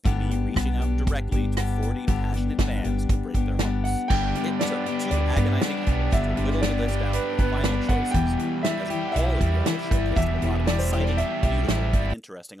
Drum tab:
CC |----------------|----------------|x---------------|----------------|
HH |x-x-x-x-x-x-x-x-|x-x-x-x-x-x-x-x-|--x-x-x-x-x-x-x-|x-x-x-x-x-x-x-x-|
SD |----r-------r---|----o-------o---|----o-------o---|---oo-------o---|
BD |o---o---o-o-----|o---o---o-o-----|o---------o---o-|o---------o---o-|

CC |----------------|----------------|
HH |x-x-x-x-x-x-x-x-|x-x-x-x-x-x-x-x-|
SD |----o-------o---|----o--o----o---|
BD |o---------o---o-|o---------o---o-|